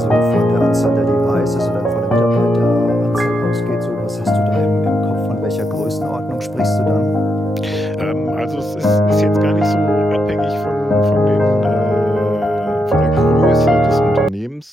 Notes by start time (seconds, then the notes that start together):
Already playing: D#2 A#2 C#4 G#4 C#5 F5
0.10 A#2 D#5
0.34 F3 G#4
0.61 C#4 D#5
0.86 C#5
1.07 G#4
1.34 F3
1.59 D#5
1.85 C#5
2.11 A#2 D5
2.36 F3 G#4
2.63 D4 D5
2.88 C5
3.15 G#4 D6 G#6
3.20 C7
3.43 F3
3.69 D5
3.98 C5
4.26 G#2 F5
4.55 D#3 A#4
4.86 C4 F5
5.14 C5
5.42 A#4
5.73 D#3
6.01 F5
6.29 C5
6.59 G#2 F5
6.86 D#3 A#4
7.14 C4 F5
7.45 C5
7.72 A#4
8.01 D#3
8.28 F5
8.57 C5
8.83 G#2 C5
9.10 D#3 G#4
9.35 D#4 C5
9.61 F5
9.88 G#4
10.12 C5
10.38 F5
10.64 G#4
10.91 G#2 C5
11.16 D#3 G#4
11.40 D#4 C5
11.65 F5
11.91 G#4
12.16 C5
12.42 F5
12.67 G#4
12.91 D#2 C#5
13.17 A#2 G#4
13.42 D#4 C#5
13.67 F5
13.91 G#4
14.17 C#5